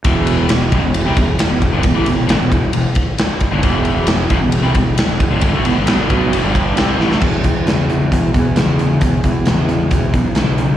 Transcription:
<<
  \new Staff \with { instrumentName = "Overdriven electric guitar" } { \clef bass \time 4/4 \key e \dorian \tempo 4 = 134 <e, b, e>4 <e, b,>8 <fis, cis>16 <e, b,>8 <c g>16 <e, b,>8 r16 <e, b,>8 <g, d>16 | <e, b,>16 <a, e>16 <e, b,>16 <e, b,>16 <g, d>16 <e, b,>8 r16 <e, b,>16 r4. <g, d>16 | <e, b, e>4 <e, b,>8 <fis, cis>16 <e, b,>8 <c g>16 <e, b,>8 r16 <e, b,>8 <g, d>16 | <g, d>16 <d a>16 <e, b,>16 <g, d>16 <b, fis>16 <g, d>16 <b, fis b>8 <fis, cis>16 <g, d g>8. <c g c'>8 <a, e>16 <d a>16 |
<e, b,>8 <e, b,>8 <e, cis>8 <e, cis>8 <e, b,>8 <e, b,>8 <e, cis>8 <e, cis>8 | <e, b,>8 <e, b,>8 <e, cis>8 <e, cis>8 <e, b,>8 <e, b,>8 <e, cis>8 <e, cis>8 | }
  \new Staff \with { instrumentName = "Overdriven electric guitar" } { \clef bass \time 4/4 \key e \dorian <e, b, e>4 <e, b,>8 <fis, cis>16 <e, b,>8 <c g>16 <e, b,>8 r16 <e, b,>8 <g, d>16 | <e, b,>16 <a, e>16 <e, b,>16 <e, b,>16 <g, d>16 <e, b,>8 r16 <e, b,>16 r4. <g, d>16 | <e, b, e>4 <e, b,>8 <fis, cis>16 <e, b,>8 <c g>16 <e, b,>8 r16 <e, b,>8 <g, d>16 | <g, d>16 <d a>16 <e, b,>16 <g, d>16 <b, fis>16 <g, d>16 <b, fis b>8 <fis, cis>16 <g, d g>8. <c g c'>8 <a, e>16 <d a>16 |
<e, b,>8 <e, b,>8 <e, cis>8 <e, cis>8 <e, b,>8 <e, b,>8 <e, cis>8 <e, cis>8 | <e, b,>8 <e, b,>8 <e, cis>8 <e, cis>8 <e, b,>8 <e, b,>8 <e, cis>8 <e, cis>8 | }
  \new Staff \with { instrumentName = "Fingered electric bass" } { \clef bass \time 4/4 \key e \dorian e,,4 e,,8 fis,,16 e,,8 c,16 e,,8 r16 e,,8 g,,16 | e,,16 a,,16 e,,16 e,,16 g,,16 e,,8 r16 e,,16 r4. g,,16 | e,,4 e,,8 fis,,16 e,,8 c,16 e,,8 r16 e,,8 g,,16 | g,,16 d,16 e,,16 g,,16 b,,16 g,,16 b,,8 fis,,16 g,,8. c,8 a,,16 d,16 |
e,8 e,4. e,8 e,4. | e,8 e,4. e,8 b,,4. | }
  \new DrumStaff \with { instrumentName = "Drums" } \drummode { \time 4/4 <bd cymr>8 cymr8 <cymr sn>8 <bd cymr>8 cymr8 <bd cymr>8 <cymr sn>8 <bd cymr>8 | <bd cymr>8 cymr8 <cymr sn>8 <bd cymr>8 cymr8 <bd cymr>8 <cymr sn>8 <bd cymr>8 | <bd cymr>8 cymr8 <cymr sn>8 <bd cymr>8 cymr8 <bd cymr>8 <cymr sn>8 <bd cymr>8 | <bd cymr>8 cymr8 <cymr sn>8 <bd cymr>8 cymr8 <bd cymr>8 <cymr sn>8 sn16 sn16 |
<cymc bd>8 <hh bd>8 <hh sn>8 hh8 <hh bd>8 <hh bd>8 <hh sn>8 hh8 | <hh bd>8 <hh bd>8 <hh sn>8 hh8 <hh bd>8 <hh bd>8 <hh sn>8 hh8 | }
>>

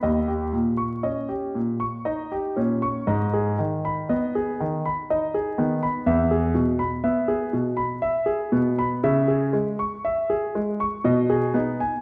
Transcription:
<<
  \new Staff \with { instrumentName = "Grand piano" } { \time 3/4 \key e \lydian \tempo 4 = 60 dis''16 g'16 ais,16 cis'''16 dis''16 g'16 ais,16 cis'''16 dis''16 g'16 ais,16 cis'''16 | dis''16 gis'16 dis16 b''16 dis''16 gis'16 dis16 b''16 dis''16 gis'16 dis16 b''16 | e''16 gis'16 r16 b''16 e''16 gis'16 b,16 b''16 e''16 gis'16 b,16 b''16 | \key cis \minor e''16 gis'16 r16 cis'''16 e''16 gis'16 gis16 cis'''16 dis''16 gis'16 b16 gis''16 | }
  \new Staff \with { instrumentName = "Grand piano" } { \time 3/4 \key e \lydian dis,8 r8 cis'8 r8 dis'8 cis'8 | gis,8 r8 b8 r8 dis'8 b8 | e,8 b,8 b8 r4 b8 | \key cis \minor cis8 gis8 r4 b,8 dis'8 | }
>>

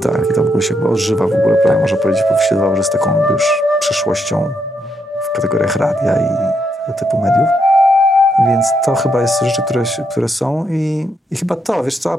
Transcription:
\new Staff \with { instrumentName = "Alto flute" } { \time 6/8 \key d \minor \tempo 4. = 47 a'8. bes'16 a'8 cis''8. d''16 e''8 | d''2~ d''8 r8 | d''4 e''4. f''8 | g''4 e''8 d''4. | }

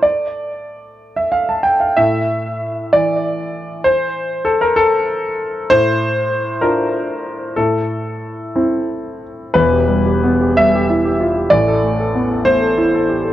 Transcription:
\new Staff \with { instrumentName = "Grand piano" } { \time 6/8 \key a \phrygian \tempo 4. = 63 << { d''4.~ d''16 e''16 f''16 a''16 g''16 f''16 | e''4. d''4. | c''4 a'16 bes'16 a'4. | c''4. bes'4. |
a'2~ a'8 r8 | \key e \phrygian b'4. e''4. | d''4. c''4. | } \\ { a2. | a,4. e4.~ | e2. | a,4. <d' f'>4. |
a,4. <c' e'>4. | <e,, e,>16 g'16 g16 g'16 b16 g'16 g16 g'16 e'16 g'16 f'16 g'16 | <a,, a,>16 a'16 a16 a'16 b16 a'16 a16 a'16 e'16 a'16 g'16 a'16 | } >> }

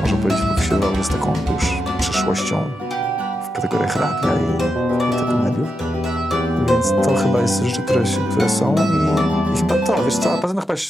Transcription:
<<
  \new Staff \with { instrumentName = "Mandolin" } { \time 4/4 \key g \major \tempo 4 = 115 cis''8 e''8 fis''16 e''16 d''4. b'8 d''8 | e''8 d''4 g'4. b'8 e''8 | \key e \minor d''8. c''8. d''16 e''4~ e''16 b'8 e''8 | d''8. c''8. c''16 b'4~ b'16 c''8 b'8 |
fis''8. e''8. d''4 c''8 b'8 e''8 | }
  \new Staff \with { instrumentName = "Cavaquinho" } { \time 4/4 \key g \major <e' a' cis'' g''>16 <a' cis'' g''>16 r8. <a' cis'' g''>16 <e' a' cis'' g''>16 <a' cis'' g''>16 <d' a' c'' fis''>16 <a' c'' fis''>16 r16 <a' c'' fis''>16 <d' a' c'' fis''>16 <a' c'' fis''>16 <d' a' c'' fis''>16 <a' c'' fis''>16 | <d' g' b' fis''>16 <g' b' fis''>16 r8. <g' b' fis''>16 <d' g' b' fis''>16 <g' b' fis''>16 <d' g' b' fis''>16 <g' b' fis''>16 r16 <g' b' fis''>16 <d' g' b' fis''>16 <g' b' fis''>16 <d' g' b' fis''>16 <g' fis''>16 | \key e \minor <d' g' b' e''>16 <g' b' e''>16 r8. <g' b' e''>16 <d' g' b' e''>16 <g' b' e''>16 <d' g' b' e''>16 <g' b' e''>16 r16 <g' b' e''>16 <d' g' b' e''>16 <g' b' e''>16 <d' g' b' e''>16 <g' b' e''>16 | <e' b' c'' g''>16 <b' c'' g''>16 r8. <b' c'' g''>16 <e' b' c'' g''>16 <b' c'' g''>16 <e' b' c'' g''>16 <b' c'' g''>16 r16 <b' c'' g''>16 <e' b' c'' g''>16 <b' c'' g''>16 <e' b' c'' g''>16 <b' c'' g''>16 |
<g' c'' e'' a''>16 <c'' e'' a''>16 r8. <c'' e'' a''>16 <g' c'' e'' a''>16 <c'' e'' a''>16 <g' c'' e'' a''>16 <c'' e'' a''>16 r16 <c'' e'' a''>16 <g' c'' e'' a''>16 <c'' e'' a''>16 <g' c'' e'' a''>16 <c'' e'' a''>16 | }
  \new Staff \with { instrumentName = "Nylon-string guitar" } { \time 4/4 \key g \major << { <g cis' e'>8 <g cis' e'>8. <g cis' e'>8. <a c' fis'>16 <a c' fis'>8. <a c' fis'>8 <a c' fis'>16 r16 | <b d' fis'>16 r16 <b d' fis'>8. <b d' fis'>8. <b d'>4 <b d' fis'>8 <b d' fis'>8 | \key e \minor <b d' g'>16 r16 <b d' g'>8. <b d' g'>8 <b d' g'>16 <b d' g'>8 <b d' g'>8. <b d' g'>8. | <b c' g'>16 r16 <b c' g'>8. <b c' g'>8 <b c' g'>16 <b c' g'>8 <b c' g'>8 r16 <b c' g'>8 <g c' e'>16~ |
<g c' e'>8 <g c' e'>8. <g c' e'>8 <g c' e'>16 <g c' e'>16 r16 <g c' e'>8. <g c' e'>8. | } \\ { a,4 e4 d4 a,4 | g4 d4 g4 d4 | e4 b,4 e4 b,4 | e4 e4 e4 e4 |
a,4 e4 a,4 e4 | } >> }
  \new Staff \with { instrumentName = "Tine electric piano" } { \clef bass \time 4/4 \key g \major a,4 e,8 r8 d,4 fis,4 | r1 | \key e \minor e,4 b,16 b,8. b,8 r8 e,4 | e,4 g,16 g,8. g,8 r8 g,4 |
a,4 e,16 e,8. e,8 r8 ais,4 | }
  \new DrumStaff \with { instrumentName = "Drums" } \drummode { \time 4/4 <bd cymr ss>8 <cymr ss>16 <bd cymr>16 <bd cymr ss>8 <cymr ss>16 <bd cymr>16 <bd cymr ss>8 <cymr ss>16 <bd cymr>16 <bd cymr ss>8 cymr16 <bd cymr ss>16 | r4 r4 r4 r4 | r4 r4 r4 r4 | r4 r4 r4 r4 |
r4 r4 r4 r4 | }
>>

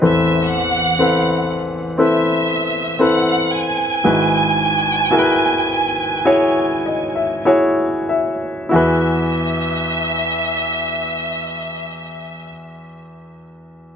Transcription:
<<
  \new Staff \with { instrumentName = "Violin section" } { \time 4/4 \key e \major \tempo 4 = 52 e''8 fis''4 r8 e''4 fis''8 gis''8~ | gis''2. r4 | e''1 | }
  \new Staff \with { instrumentName = "Grand piano" } { \time 4/4 \key e \major << { r1 | r2 r8 dis''16 e''16 gis''8 e''8 | r1 | } \\ { <c' e' a' b'>4 <c' e' a' b'>4 <c' e' a' b'>4 <c' e' a' b'>4 | <e' fis' gis' b'>4 <e' fis' gis' ais' b'>4 <e' fis' gis' cis''>4 <e' fis' gis' cis''>4 | <e' fis' gis' b'>1 | } >> }
  \new Staff \with { instrumentName = "Grand piano" } { \clef bass \time 4/4 \key e \major <a,, e,>1 | <gis,, gis,>1 | e,1 | }
>>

